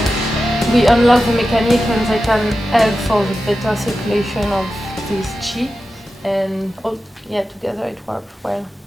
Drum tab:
CC |x---------------|----------------|----------------|----------------|
HH |----o---o---o---|o---o---o---o---|o---o---o---o---|o---o---o---o---|
SD |-o--o-------o---|----o-------o---|----o-------o---|----o-------o-o-|
FT |----------------|----------------|----------------|---------------o|
BD |o-----o---------|o-o---o---------|o-----o---------|o-o---o---------|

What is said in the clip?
we unlock the mechanic and they can help for the better circulation of this chi, and all yeah together it works well.